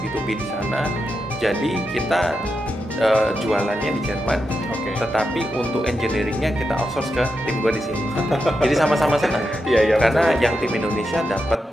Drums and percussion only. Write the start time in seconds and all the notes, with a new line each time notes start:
0.05 shekere
0.16 low agogo, shekere
0.27 high conga, shekere
0.39 shekere
0.50 low agogo
0.60 high conga, low conga, shekere
0.74 shekere
0.83 low conga, low agogo, shekere
0.95 high conga
1.06 low conga, shekere
1.30 low agogo, shekere
1.43 shekere
1.52 high conga, low conga, shekere
1.65 shekere
1.75 low agogo, shekere
1.88 shekere
1.98 low agogo, shekere
2.09 high conga, shekere
2.22 shekere
2.32 low agogo
2.43 high conga, shekere
2.57 shekere
2.66 low conga, low agogo, shekere
2.77 high conga, shekere
2.89 low conga, shekere
3.04 shekere
3.12 low agogo, shekere
3.26 shekere
3.35 high conga, low conga, shekere
3.47 shekere
3.58 high conga, low agogo, shekere
3.70 shekere
3.80 low agogo, shekere
3.92 high conga, shekere
4.05 shekere
4.15 low agogo, shekere
4.26 high conga, low conga, shekere
4.48 low conga, low agogo, shekere
4.60 high conga
4.71 low conga, shekere
4.95 low agogo, shekere
5.09 shekere
5.18 high conga, low conga, shekere
5.30 shekere
5.40 low agogo, shekere
5.53 shekere
5.63 low agogo, shekere
5.75 high conga, shekere
5.86 shekere
5.98 low agogo
6.09 high conga, low conga, shekere
6.21 shekere
6.32 low conga, low agogo, shekere
6.44 high conga
6.55 low conga
6.78 low agogo, shekere
6.90 shekere
7.01 high conga, low conga, shekere
7.13 shekere
7.23 low agogo, shekere
7.37 shekere
7.46 low agogo, shekere
7.58 high conga, shekere
7.73 shekere
7.81 low agogo
7.94 high conga, low conga, shekere
8.07 shekere
8.15 low conga, low agogo, shekere
8.28 high conga
8.40 low conga, shekere
8.61 low agogo, shekere
8.75 shekere
8.86 high conga, low conga, shekere
8.98 shekere
9.07 low agogo, shekere
9.20 shekere
9.30 low agogo, shekere
9.42 high conga, shekere
9.53 shekere
9.65 low agogo
9.76 low conga, shekere
9.90 shekere
9.99 low agogo, shekere
10.11 shekere
10.22 low conga, shekere
10.34 shekere
10.44 low agogo, shekere
10.57 shekere
10.67 high conga, low conga, shekere
10.79 shekere
10.90 high conga, low agogo, shekere
11.03 shekere
11.13 low agogo, shekere
11.25 high conga, shekere
11.37 shekere
11.48 low agogo, shekere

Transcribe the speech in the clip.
B2B di sana jadi kita uh, jualannya di Jerman Oke. tetapi untuk engineeringnya kita outsource ke tim gue di sini. Jadi sama-sama senang. Iya, iya, Karena betul, yang betul. tim Indonesia dapat